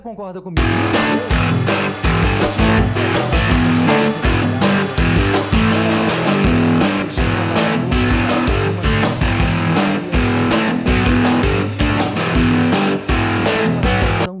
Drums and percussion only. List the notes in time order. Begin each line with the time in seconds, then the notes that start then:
0.57 kick, crash
0.93 snare, crash
1.05 snare
1.31 kick, crash
1.68 snare, crash
2.04 kick, crash
2.23 kick
2.41 snare, crash
2.59 kick
2.77 kick, crash
3.14 snare, crash
3.33 kick
3.51 kick, crash
3.88 snare, crash
4.25 kick, crash
4.61 snare, crash
4.98 kick, crash
5.16 kick
5.33 snare, crash
5.44 snare
5.52 kick
5.70 snare
5.90 snare
6.07 snare
6.26 snare
6.44 kick, open hi-hat
6.80 snare, open hi-hat
7.17 kick, open hi-hat
7.55 snare, open hi-hat
7.92 kick, open hi-hat
8.10 kick
8.28 snare, open hi-hat
8.47 kick
8.66 open hi-hat
8.84 kick
9.03 snare, open hi-hat
9.22 kick
9.40 kick, open hi-hat
9.76 snare, open hi-hat
10.14 kick, open hi-hat
10.51 snare, open hi-hat
10.88 kick, open hi-hat
11.06 kick
11.24 snare, open hi-hat
11.43 kick
11.62 open hi-hat
11.80 kick
11.99 snare, open hi-hat
12.17 snare
12.35 kick, open hi-hat
12.72 snare, open hi-hat
13.09 kick, open hi-hat
13.45 snare, open hi-hat
13.83 kick, open hi-hat
14.02 kick
14.20 snare, open hi-hat